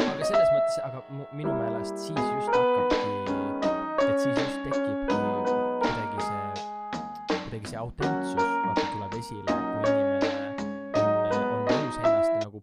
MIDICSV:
0, 0, Header, 1, 4, 480
1, 0, Start_track
1, 0, Key_signature, 5, "major"
1, 0, Tempo, 731707
1, 1423, Time_signature, 4, 2, 24, 8
1, 8165, End_track
2, 0, Start_track
2, 0, Title_t, "Grand piano"
2, 0, Program_c, 0, 0
2, 0, Note_on_c, 0, 51, 66
2, 0, Note_on_c, 0, 54, 62
2, 0, Note_on_c, 0, 56, 51
2, 0, Note_on_c, 0, 73, 98
2, 141, Note_on_c, 0, 75, 95
2, 151, Note_off_c, 0, 73, 0
2, 220, Note_on_c, 0, 76, 119
2, 227, Note_off_c, 0, 75, 0
2, 915, Note_off_c, 0, 54, 0
2, 919, Note_off_c, 0, 51, 0
2, 919, Note_off_c, 0, 56, 0
2, 942, Note_on_c, 0, 55, 65
2, 947, Note_on_c, 0, 58, 54
2, 951, Note_on_c, 0, 64, 69
2, 1395, Note_off_c, 0, 76, 0
2, 1398, Note_off_c, 0, 55, 0
2, 1401, Note_off_c, 0, 58, 0
2, 1403, Note_off_c, 0, 64, 0
2, 1417, Note_on_c, 0, 68, 85
2, 1426, Note_on_c, 0, 56, 67
2, 1618, Note_off_c, 0, 56, 0
2, 1623, Note_on_c, 0, 70, 74
2, 1634, Note_off_c, 0, 68, 0
2, 1657, Note_on_c, 0, 71, 107
2, 1659, Note_off_c, 0, 70, 0
2, 1669, Note_on_c, 0, 59, 70
2, 2141, Note_on_c, 0, 51, 57
2, 2144, Note_on_c, 0, 56, 47
2, 2149, Note_on_c, 0, 61, 62
2, 2360, Note_off_c, 0, 59, 0
2, 2376, Note_on_c, 0, 75, 103
2, 2390, Note_on_c, 0, 63, 76
2, 2402, Note_off_c, 0, 71, 0
2, 2488, Note_off_c, 0, 51, 0
2, 2489, Note_off_c, 0, 56, 0
2, 2492, Note_off_c, 0, 61, 0
2, 2602, Note_off_c, 0, 75, 0
2, 2610, Note_off_c, 0, 63, 0
2, 2613, Note_on_c, 0, 73, 112
2, 2628, Note_on_c, 0, 61, 83
2, 3079, Note_off_c, 0, 61, 0
2, 3083, Note_off_c, 0, 73, 0
2, 3092, Note_on_c, 0, 73, 95
2, 3106, Note_on_c, 0, 61, 72
2, 3328, Note_off_c, 0, 61, 0
2, 3332, Note_on_c, 0, 71, 89
2, 3339, Note_on_c, 0, 54, 58
2, 3343, Note_on_c, 0, 56, 47
2, 3345, Note_off_c, 0, 73, 0
2, 3348, Note_on_c, 0, 63, 58
2, 3349, Note_on_c, 0, 59, 71
2, 3560, Note_off_c, 0, 71, 0
2, 3569, Note_off_c, 0, 59, 0
2, 3572, Note_on_c, 0, 71, 80
2, 3587, Note_on_c, 0, 59, 65
2, 3809, Note_off_c, 0, 59, 0
2, 3812, Note_on_c, 0, 70, 91
2, 3825, Note_off_c, 0, 71, 0
2, 3826, Note_on_c, 0, 58, 66
2, 4035, Note_off_c, 0, 54, 0
2, 4037, Note_off_c, 0, 56, 0
2, 4039, Note_off_c, 0, 63, 0
2, 4048, Note_off_c, 0, 58, 0
2, 4052, Note_on_c, 0, 68, 81
2, 4065, Note_off_c, 0, 70, 0
2, 4068, Note_on_c, 0, 56, 58
2, 4751, Note_off_c, 0, 68, 0
2, 4759, Note_off_c, 0, 56, 0
2, 5250, Note_on_c, 0, 66, 80
2, 5258, Note_on_c, 0, 54, 63
2, 5262, Note_on_c, 0, 58, 49
2, 5266, Note_on_c, 0, 61, 61
2, 5489, Note_off_c, 0, 54, 0
2, 5492, Note_on_c, 0, 70, 104
2, 5497, Note_off_c, 0, 58, 0
2, 5504, Note_off_c, 0, 66, 0
2, 5507, Note_on_c, 0, 58, 67
2, 5611, Note_off_c, 0, 61, 0
2, 6199, Note_off_c, 0, 58, 0
2, 6214, Note_on_c, 0, 75, 93
2, 6221, Note_on_c, 0, 54, 47
2, 6223, Note_on_c, 0, 58, 43
2, 6224, Note_on_c, 0, 61, 51
2, 6227, Note_on_c, 0, 63, 68
2, 6239, Note_off_c, 0, 70, 0
2, 6438, Note_off_c, 0, 54, 0
2, 6439, Note_off_c, 0, 58, 0
2, 6440, Note_off_c, 0, 61, 0
2, 6448, Note_off_c, 0, 63, 0
2, 6454, Note_on_c, 0, 73, 99
2, 6466, Note_off_c, 0, 75, 0
2, 6469, Note_on_c, 0, 61, 82
2, 7160, Note_off_c, 0, 61, 0
2, 7176, Note_on_c, 0, 75, 100
2, 7180, Note_on_c, 0, 54, 55
2, 7183, Note_on_c, 0, 56, 50
2, 7189, Note_on_c, 0, 63, 74
2, 7200, Note_off_c, 0, 73, 0
2, 7410, Note_off_c, 0, 63, 0
2, 7416, Note_on_c, 0, 71, 87
2, 7427, Note_off_c, 0, 75, 0
2, 7429, Note_on_c, 0, 59, 69
2, 7649, Note_off_c, 0, 59, 0
2, 7654, Note_on_c, 0, 75, 98
2, 7666, Note_on_c, 0, 63, 74
2, 7667, Note_off_c, 0, 71, 0
2, 7875, Note_off_c, 0, 54, 0
2, 7877, Note_off_c, 0, 56, 0
2, 7888, Note_off_c, 0, 63, 0
2, 7896, Note_on_c, 0, 76, 115
2, 7906, Note_off_c, 0, 75, 0
2, 7908, Note_on_c, 0, 64, 79
2, 8165, Note_off_c, 0, 64, 0
2, 8165, Note_off_c, 0, 76, 0
2, 8165, End_track
3, 0, Start_track
3, 0, Title_t, "Cello"
3, 0, Program_c, 1, 42
3, 0, Note_on_c, 1, 47, 97
3, 168, Note_off_c, 1, 47, 0
3, 1424, Note_on_c, 1, 47, 90
3, 1819, Note_off_c, 1, 47, 0
3, 1823, Note_on_c, 1, 51, 79
3, 2359, Note_off_c, 1, 51, 0
3, 2384, Note_on_c, 1, 42, 89
3, 2566, Note_off_c, 1, 42, 0
3, 3348, Note_on_c, 1, 44, 94
3, 3528, Note_off_c, 1, 44, 0
3, 3590, Note_on_c, 1, 44, 81
3, 3705, Note_off_c, 1, 44, 0
3, 3829, Note_on_c, 1, 46, 96
3, 4009, Note_off_c, 1, 46, 0
3, 4546, Note_on_c, 1, 39, 93
3, 4727, Note_off_c, 1, 39, 0
3, 4787, Note_on_c, 1, 42, 92
3, 4968, Note_off_c, 1, 42, 0
3, 5017, Note_on_c, 1, 40, 82
3, 5201, Note_off_c, 1, 40, 0
3, 5265, Note_on_c, 1, 39, 94
3, 5564, Note_off_c, 1, 39, 0
3, 5663, Note_on_c, 1, 42, 89
3, 6199, Note_off_c, 1, 42, 0
3, 6224, Note_on_c, 1, 46, 100
3, 6406, Note_off_c, 1, 46, 0
3, 6944, Note_on_c, 1, 44, 89
3, 7308, Note_off_c, 1, 44, 0
3, 7425, Note_on_c, 1, 44, 87
3, 7542, Note_off_c, 1, 44, 0
3, 7667, Note_on_c, 1, 47, 98
3, 7848, Note_off_c, 1, 47, 0
3, 8165, End_track
4, 0, Start_track
4, 0, Title_t, "Drums"
4, 222, Note_on_c, 9, 36, 100
4, 228, Note_on_c, 9, 42, 53
4, 228, Note_on_c, 9, 82, 52
4, 288, Note_off_c, 9, 36, 0
4, 293, Note_off_c, 9, 42, 0
4, 293, Note_off_c, 9, 82, 0
4, 1422, Note_on_c, 9, 36, 108
4, 1423, Note_on_c, 9, 42, 81
4, 1488, Note_off_c, 9, 36, 0
4, 1488, Note_off_c, 9, 42, 0
4, 1664, Note_on_c, 9, 82, 52
4, 1729, Note_off_c, 9, 82, 0
4, 1904, Note_on_c, 9, 42, 77
4, 1910, Note_on_c, 9, 38, 112
4, 1969, Note_off_c, 9, 42, 0
4, 1976, Note_off_c, 9, 38, 0
4, 2142, Note_on_c, 9, 36, 97
4, 2147, Note_on_c, 9, 82, 55
4, 2208, Note_off_c, 9, 36, 0
4, 2213, Note_off_c, 9, 82, 0
4, 2379, Note_on_c, 9, 42, 85
4, 2382, Note_on_c, 9, 36, 79
4, 2444, Note_off_c, 9, 42, 0
4, 2448, Note_off_c, 9, 36, 0
4, 2626, Note_on_c, 9, 82, 52
4, 2692, Note_off_c, 9, 82, 0
4, 2859, Note_on_c, 9, 42, 78
4, 2867, Note_on_c, 9, 38, 106
4, 2924, Note_off_c, 9, 42, 0
4, 2933, Note_off_c, 9, 38, 0
4, 3105, Note_on_c, 9, 82, 51
4, 3170, Note_off_c, 9, 82, 0
4, 3344, Note_on_c, 9, 42, 81
4, 3345, Note_on_c, 9, 36, 103
4, 3409, Note_off_c, 9, 42, 0
4, 3410, Note_off_c, 9, 36, 0
4, 3587, Note_on_c, 9, 82, 50
4, 3653, Note_off_c, 9, 82, 0
4, 3827, Note_on_c, 9, 42, 69
4, 3834, Note_on_c, 9, 38, 109
4, 3893, Note_off_c, 9, 42, 0
4, 3899, Note_off_c, 9, 38, 0
4, 4065, Note_on_c, 9, 36, 100
4, 4069, Note_on_c, 9, 42, 52
4, 4069, Note_on_c, 9, 82, 55
4, 4130, Note_off_c, 9, 36, 0
4, 4135, Note_off_c, 9, 42, 0
4, 4135, Note_off_c, 9, 82, 0
4, 4302, Note_on_c, 9, 42, 88
4, 4367, Note_off_c, 9, 42, 0
4, 4544, Note_on_c, 9, 36, 93
4, 4551, Note_on_c, 9, 42, 47
4, 4551, Note_on_c, 9, 82, 51
4, 4610, Note_off_c, 9, 36, 0
4, 4617, Note_off_c, 9, 42, 0
4, 4617, Note_off_c, 9, 82, 0
4, 4779, Note_on_c, 9, 42, 78
4, 4787, Note_on_c, 9, 38, 101
4, 4845, Note_off_c, 9, 42, 0
4, 4853, Note_off_c, 9, 38, 0
4, 5017, Note_on_c, 9, 36, 89
4, 5025, Note_on_c, 9, 82, 49
4, 5082, Note_off_c, 9, 36, 0
4, 5090, Note_off_c, 9, 82, 0
4, 5263, Note_on_c, 9, 36, 104
4, 5264, Note_on_c, 9, 42, 80
4, 5329, Note_off_c, 9, 36, 0
4, 5330, Note_off_c, 9, 42, 0
4, 5505, Note_on_c, 9, 82, 54
4, 5571, Note_off_c, 9, 82, 0
4, 5746, Note_on_c, 9, 42, 74
4, 5753, Note_on_c, 9, 38, 117
4, 5812, Note_off_c, 9, 42, 0
4, 5819, Note_off_c, 9, 38, 0
4, 5982, Note_on_c, 9, 36, 99
4, 5988, Note_on_c, 9, 82, 53
4, 6048, Note_off_c, 9, 36, 0
4, 6053, Note_off_c, 9, 82, 0
4, 6217, Note_on_c, 9, 42, 83
4, 6221, Note_on_c, 9, 36, 84
4, 6283, Note_off_c, 9, 42, 0
4, 6287, Note_off_c, 9, 36, 0
4, 6466, Note_on_c, 9, 42, 49
4, 6466, Note_on_c, 9, 82, 53
4, 6532, Note_off_c, 9, 42, 0
4, 6532, Note_off_c, 9, 82, 0
4, 6698, Note_on_c, 9, 42, 76
4, 6706, Note_on_c, 9, 38, 101
4, 6763, Note_off_c, 9, 42, 0
4, 6771, Note_off_c, 9, 38, 0
4, 6942, Note_on_c, 9, 36, 102
4, 6945, Note_on_c, 9, 82, 51
4, 7008, Note_off_c, 9, 36, 0
4, 7011, Note_off_c, 9, 82, 0
4, 7185, Note_on_c, 9, 42, 77
4, 7251, Note_off_c, 9, 42, 0
4, 7428, Note_on_c, 9, 82, 52
4, 7493, Note_off_c, 9, 82, 0
4, 7669, Note_on_c, 9, 42, 71
4, 7676, Note_on_c, 9, 38, 114
4, 7735, Note_off_c, 9, 42, 0
4, 7742, Note_off_c, 9, 38, 0
4, 7904, Note_on_c, 9, 36, 94
4, 7911, Note_on_c, 9, 42, 49
4, 7911, Note_on_c, 9, 82, 53
4, 7970, Note_off_c, 9, 36, 0
4, 7976, Note_off_c, 9, 42, 0
4, 7976, Note_off_c, 9, 82, 0
4, 8142, Note_on_c, 9, 42, 85
4, 8165, Note_off_c, 9, 42, 0
4, 8165, End_track
0, 0, End_of_file